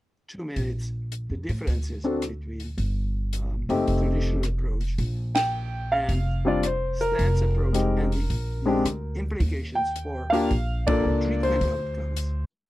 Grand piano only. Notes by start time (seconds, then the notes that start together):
2.04 C4 D4 F#4 A4
3.69 A3 C4 D#4 G4
5.35 G5
5.92 F5
6.45 G3 C4 D4 F4 D5
6.66 C5
7.01 A#4
7.73 G#3 C4 D#4 G4
8.66 G#3 C4 D4 G4
9.75 G5
10.30 A#3 D4 F4 F5
10.34 G4
10.87 A#3 D4 F4 A4 D5
11.43 C5